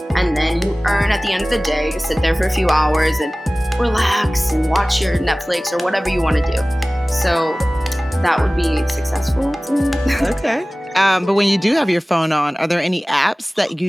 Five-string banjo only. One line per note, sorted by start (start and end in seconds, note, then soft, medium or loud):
0.00 1.64 C#4 medium
0.00 0.35 E4 medium
0.10 2.17 A3 medium
0.36 0.86 E4 medium
0.62 1.13 G#4 medium
0.88 1.38 E4 medium
1.14 2.22 G#4 medium
1.40 1.90 E4 medium
1.65 2.22 C#4 medium
1.91 2.22 E4 medium
2.17 4.23 D3 medium
2.43 2.93 F#4 medium
2.69 3.19 A4 medium
2.94 3.45 F#4 medium
3.20 4.75 A4 medium
3.46 3.97 F#4 medium
3.72 5.78 B3 medium
3.98 4.49 F#4 medium
4.24 6.30 D3 medium
4.50 5.00 F#4 medium
4.76 5.26 A4 medium
5.02 5.52 F#4 medium
5.28 6.36 A4 medium
5.53 6.04 F#4 medium
5.79 6.57 B3 medium
6.05 6.36 F#4 medium
6.31 8.37 E3 medium
6.57 7.08 B3 medium
6.83 7.33 G4 medium
7.08 7.60 B3 medium
7.34 8.88 G4 medium
7.60 8.12 B3 medium
7.86 9.92 C4 medium
8.12 8.63 B3 medium
8.38 10.44 E3 medium
8.64 9.15 B3 medium
8.89 9.40 G4 medium
9.15 9.66 B3 medium
9.41 10.50 G4 medium
9.67 10.18 B3 medium
9.93 10.50 C4 medium
10.19 10.71 B3 medium
10.45 11.93 D3 medium
10.45 11.22 A4 medium
10.71 11.47 B3 medium
10.96 11.73 F#4 medium
11.22 11.93 A4 medium
11.48 11.93 B3 soft
11.74 11.93 F#4 soft